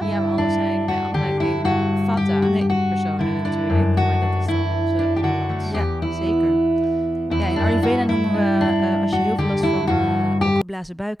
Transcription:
0.00 1.63 G2 medium
0.00 1.13 D3 medium
0.00 0.88 E4 loud
0.12 0.38 D4 soft
0.38 1.40 D4 medium
0.88 1.14 F#4 medium
1.14 3.18 D3 medium
1.14 1.40 G4 medium
1.40 1.65 E4 loud
1.64 3.67 G2 medium
1.64 2.17 F#4 loud
2.17 2.42 G4 loud
2.42 2.61 F#4 medium
2.61 2.68 G4 medium
2.70 3.20 F#4 medium
3.19 5.22 D3 medium
3.19 3.71 E4 medium
3.45 4.21 D4 medium
3.70 5.72 F#2 medium
3.97 4.48 F#4 loud
4.22 4.98 D4 soft
4.48 5.16 E4 medium
4.99 5.69 D4 medium
5.16 5.23 G4 medium
5.23 5.75 D3 medium
5.23 5.74 F#4 medium
5.49 5.72 A3 soft
5.74 7.29 E2 medium
5.74 6.01 G4 loud
6.02 7.30 E4 medium
6.27 7.56 B3 soft
7.30 7.57 E2 medium
7.30 7.83 E4 medium
7.56 7.82 F#2 medium
7.56 7.82 D4 medium
7.82 9.87 G2 medium
7.82 8.08 F#4 loud
8.09 9.12 E4 medium
8.34 8.60 D4 soft
8.61 9.64 D4 medium
9.13 9.38 F#4 medium
9.38 10.62 D3 medium
9.38 9.63 G4 medium
9.63 9.87 E4 loud
9.87 10.62 G2 medium
9.87 10.40 F#4 loud
10.41 10.62 G4 loud

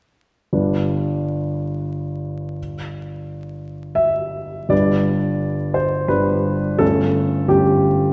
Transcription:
0.53 4.67 G1 soft
0.53 4.68 G3 soft
0.53 4.68 D4 soft
0.53 4.68 B4 soft
3.95 4.70 E5 medium
4.69 6.07 G1 soft
4.69 6.07 G3 soft
4.69 6.07 D4 soft
4.69 6.07 B4 soft
4.69 5.76 D5 soft
5.74 6.10 C5 soft
6.08 6.77 G1 soft
6.08 6.77 G3 soft
6.08 6.78 D4 soft
6.08 6.79 B4 medium
6.79 7.47 G1 soft
6.79 7.47 A3 soft
6.79 7.48 C#4 soft
6.79 7.48 A4 medium
7.48 8.13 G1 soft
7.48 8.13 A3 soft
7.48 8.13 C#4 soft
7.48 8.13 G4 soft
7.48 8.13 A4 soft

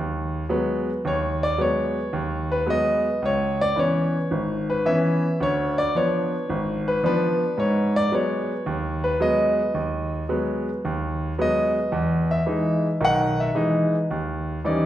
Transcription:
0.00 0.43 D#2 medium
0.49 0.89 F#3 medium
0.49 0.89 G#3 soft
0.49 0.89 B3 medium
1.05 1.52 D#2 medium
1.05 1.42 C#5 medium
1.43 1.59 D5 medium
1.58 1.97 F#3 soft
1.58 1.97 G#3 soft
1.58 1.98 B3 medium
1.58 2.48 C#5 medium
2.13 2.60 D#2 medium
2.52 2.67 B4 medium
2.66 3.06 F#3 soft
2.66 3.06 G#3 soft
2.66 3.06 B3 medium
2.70 3.57 D#5 medium
3.22 3.69 C#2 medium
3.22 3.60 C#5 medium
3.61 3.77 D5 medium
3.76 4.15 E3 soft
3.76 4.15 B3 soft
3.76 4.16 C#4 soft
3.76 4.66 C#5 medium
4.31 4.78 G#1 medium
4.70 4.85 B4 medium
4.85 5.25 E3 medium
4.85 5.24 B3 soft
4.85 5.25 C#4 medium
4.85 5.74 E5 medium
5.40 5.87 D2 medium
5.40 5.78 C#5 medium
5.78 5.94 D5 medium
5.95 6.34 F3 soft
5.95 6.34 B3 soft
5.95 6.34 D4 medium
5.95 6.83 C#5 medium
6.49 6.96 G#1 medium
6.88 7.03 B4 medium
7.04 7.42 F3 medium
7.04 7.42 B3 soft
7.04 7.43 D4 medium
7.04 7.92 B4 medium
7.58 8.05 G#2 medium
7.58 7.95 C#5 medium
7.96 8.12 D5 loud
8.12 8.51 F#3 soft
8.12 8.51 G#3 soft
8.12 8.51 B3 medium
8.12 9.01 C#5 medium
8.66 9.13 D#2 medium
9.04 9.20 B4 medium
9.20 9.59 F#3 medium
9.20 9.60 G#3 soft
9.20 9.60 B3 medium
9.20 10.09 D#5 medium
9.74 10.22 D#2 medium
10.29 10.68 F#3 soft
10.29 10.68 G#3 soft
10.29 10.68 B3 medium
10.85 11.31 D#2 medium
11.38 11.77 F#3 soft
11.38 11.77 G#3 soft
11.38 11.77 B3 medium
11.38 12.27 D#5 medium
11.92 12.39 E2 medium
12.31 12.97 E5 medium
12.46 12.85 E3 soft
12.46 12.86 G#3 soft
12.46 12.86 D#4 medium
13.01 13.48 B1 medium
13.01 13.48 D#3 medium
13.05 13.39 F#5 medium
13.40 13.55 E5 medium
13.55 13.94 E3 soft
13.55 13.94 G#3 soft
13.55 13.94 D#4 medium
14.11 14.57 D#2 medium
14.65 14.85 E3 soft
14.65 14.85 G3 soft
14.65 14.85 C#4 soft
14.65 14.85 D#4 medium
14.65 14.85 D5 medium

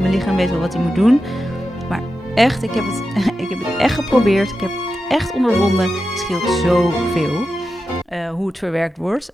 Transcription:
0.00 0.19 C#2 medium
0.00 0.19 C#3 medium
0.00 0.46 A#3 soft
0.00 0.46 F4 soft
0.00 0.46 A#4 soft
0.00 0.46 C#5 soft
0.00 0.24 F5 medium
0.24 0.66 C#2 soft
0.24 0.66 C#3 medium
0.24 0.47 G#5 medium
0.47 0.71 A#3 soft
0.47 0.71 F4 soft
0.47 0.71 A#4 soft
0.47 0.71 C#5 soft
0.47 0.60 A#5 soft
0.61 0.65 G#5 medium
0.71 1.15 D#2 soft
0.71 0.95 A#3 soft
0.71 0.95 C4 soft
0.71 0.95 F#4 soft
0.71 0.95 C5 soft
0.71 1.08 F#5 medium
0.96 1.20 A#3 soft
0.96 1.19 C4 soft
0.96 1.21 F#4 soft
0.96 1.21 C5 soft
1.10 1.21 D#5 soft
1.20 1.65 F1 soft
1.20 1.65 F2 soft
1.20 1.45 A3 soft
1.20 1.45 C4 soft
1.20 1.45 F4 soft
1.20 1.45 C5 soft
1.20 1.70 C#5 medium
1.46 1.95 A3 soft
1.46 1.95 C4 soft
1.46 1.66 F4 soft
1.46 1.66 C5 soft
1.71 2.15 F1 soft
1.71 2.15 F2 soft
1.71 1.94 F4 soft
1.71 2.45 C5 soft
1.96 2.44 A3 soft
1.96 2.44 C4 soft
1.96 2.04 F4 soft
2.21 2.64 F1 soft
2.21 2.64 F2 soft
2.21 2.44 A4 soft
2.44 2.69 A3 soft
2.44 2.68 C4 soft
2.44 2.68 A#4 soft
2.68 3.09 A#1 medium
2.68 2.91 A#3 soft
2.68 3.14 C#4 soft
2.68 2.91 F4 soft
2.68 2.91 F4 medium
2.68 2.91 C#5 soft
2.68 3.02 C#6 medium
3.05 3.17 A#5 medium
3.17 3.64 F4 medium
3.17 3.25 C6 medium
3.41 3.64 C#6 medium
3.63 4.03 A#1 medium
3.63 3.86 C4 medium
3.63 4.10 D#4 medium
3.63 3.86 F4 medium
3.63 3.85 A4 medium
3.63 3.85 D#5 soft
3.63 3.88 F6 medium
3.87 4.10 D#6 medium
4.10 4.50 A#1 medium
4.10 4.32 A#3 medium
4.10 4.57 C#4 medium
4.10 4.32 F4 medium
4.10 4.32 A#4 soft
4.10 4.32 C#5 medium
4.10 4.34 C#6 medium
4.34 4.57 C6 medium
4.57 5.02 F4 medium
4.57 4.91 C#6 medium
4.92 5.27 A#5 medium
5.03 5.49 F4 medium
5.49 5.90 F#2 medium
5.49 5.72 A#3 medium
5.49 5.96 F#4 medium
5.49 5.73 F#4 medium
5.49 5.71 A#4 medium
5.49 5.71 C#5 medium
5.49 5.83 C#6 medium
5.86 5.97 D#6 medium
5.97 6.44 G#4 medium
5.97 6.33 C#6 loud
6.33 6.44 C6 medium
6.43 6.84 D#2 medium
6.43 6.66 A#3 medium
6.43 6.66 F#4 medium
6.43 6.92 F#4 medium
6.43 6.66 A#4 medium
6.43 6.66 C5 medium
6.43 6.69 A#5 medium
6.69 6.92 C6 medium
6.90 7.31 F2 medium
6.90 7.14 A#3 medium
6.90 7.14 F4 medium
6.90 8.02 F4 medium
6.90 7.13 A#4 medium
6.90 7.13 F5 medium
6.90 7.50 C#6 medium
7.53 7.64 C6 medium
7.64 7.76 A#5 medium
7.77 7.81 A5 medium
7.87 8.02 F2 medium
7.87 8.02 C4 soft
7.87 8.02 F4 soft
7.87 8.02 A4 soft
7.87 8.02 F5 soft
7.87 7.99 F#5 medium

